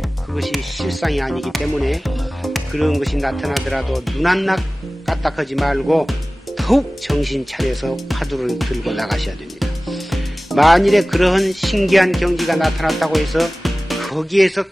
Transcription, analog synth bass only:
\new Staff \with { instrumentName = "Analog synth bass" } { \clef bass \time 4/4 \key bes \lydian \tempo 4 = 119 r16 f,,16 f,8 f,,8 f,8 f,,8 f,16 f,16 f,8 c,8 | f,,16 f,,16 f,8 f,,8 f,8 f,,8 f,16 f,16 f,8 c,8 | r1 | r1 |
r1 | r1 | r1 | }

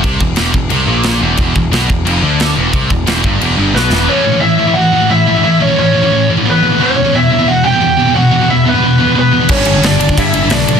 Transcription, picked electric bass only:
\new Staff \with { instrumentName = "Picked electric bass" } { \clef bass \time 4/4 \key e \minor \tempo 4 = 178 c,8 e,,8 e,,8 e,,8 c,8 ais,,4 e,,8 | e,,8 e,,8 b,,8 e,,8 f,,8 d,4 e,,8 | c,8 e,,8 e,,8 g,,8 e,,8 g,,8 b,,8 e,,8 | \key a \mixolydian r1 |
r1 | r1 | r1 | g,,8 g,,8 g,,8 g,,8 g,8 g,,8 b,,8 b,,8 | }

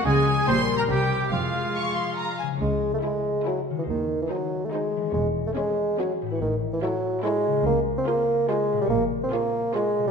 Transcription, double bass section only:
\new Staff \with { instrumentName = "Double bass section" } { \clef bass \time 3/4 \key f \minor \tempo 4 = 142 des,4 bes,,4 c,4 | f,,4 r2 | \key cis \minor cis,4 r2 | dis,4 r2 |
e,,4 r2 | a,,4 r2 | \key des \lydian des,4 r2 | bes,,4 r2 | }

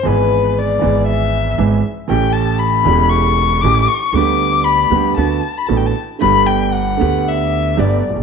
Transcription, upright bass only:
\new Staff \with { instrumentName = "Upright bass" } { \clef bass \time 4/4 \key g \major \tempo 4 = 117 gis,,4~ gis,,16. r32 gis,,4~ gis,,16. r32 gis,,16. r8 r32 | a,,4~ a,,16. r32 e,,4~ e,,16. r32 a,,16. r8 r32 | d,4~ d,16. r32 d,16. r32 d,16. r8 r32 a,,16. r8 r32 | g,,4~ g,,16. r32 d,4~ d,16. r32 g,,16. r16 a,,32 bes,,32 r32 | }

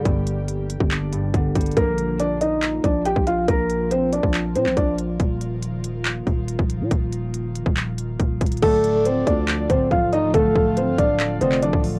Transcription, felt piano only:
\new Staff \with { instrumentName = "Felt piano" } { \time 4/4 \key d \phrygian \tempo 4 = 140 r1 | <bes bes'>4 <d' d''>8 <ees' ees''>4 <d' d''>8 <g' g''>8 <f' f''>8 | <bes bes'>4 <c' c''>8 <d' d''>4 <c' c''>8 <d' d''>8 r8 | r1 |
r1 | <a a'>4 <c' c''>8 <d' d''>4 <c' c''>8 <f' f''>8 <ees' ees''>8 | <a a'>4 <c' c''>8 <d' d''>4 <c' c''>8 <d' d''>8 r8 | }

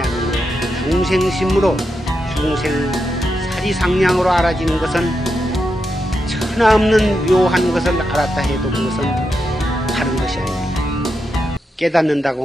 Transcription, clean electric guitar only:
\new Staff \with { instrumentName = "Clean electric guitar" } { \clef bass \time 4/4 \key d \major \tempo 4 = 104 <d, d>8 <e, e>4 <fis, fis>4 <d, d>8 d,8 <e, e>8 | <d, d>8 <e, e>4 <fis, fis>4 <d, d>8 d,8 <e, e>8 | <d, d>8 <e, e>4 <fis, fis>4 <d, d>8 d,8 <e, e>8 | <d, d>8 <e, e>4 <fis, fis>4 <d, d>8 <a, a>8 <b, b>8 |
<d, d>8 <e, e>4 <fis, fis>4 <d, d>8 d,8 <e, e>8 | }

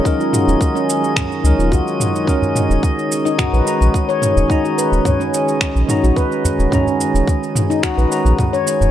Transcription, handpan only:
\new Staff \with { instrumentName = "Handpan" } { \time 4/4 \key ces \lydian \tempo 4 = 108 ees'16 f'16 ges'8 bes'16 des'16 r4 ees'16 f'16 ges'16 r8. | cis'16 r4. dis'16 fis'16 b'4 cis''16 cis'16 r16 | dis'16 fis'16 b'8 cis''16 cis'16 r4 dis'16 fis'16 b'16 r8. | cis'16 r4. dis'16 fis'16 b'4 cis''16 cis'16 r16 | }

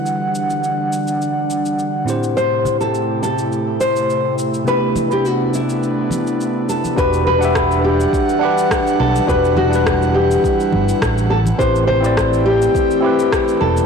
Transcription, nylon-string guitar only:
\new Staff \with { instrumentName = "Nylon-string guitar" } { \time 4/4 \key e \minor \tempo 4 = 104 r1 | c''8. a'8. a'4 c''4 r8 | b'8. g'16 fis'8 e'2 a'8 | b'8 b'4 g'2 a'8 |
b'8 fis'4 g'2 a'8 | c''8 c''4 g'2 a'8 | }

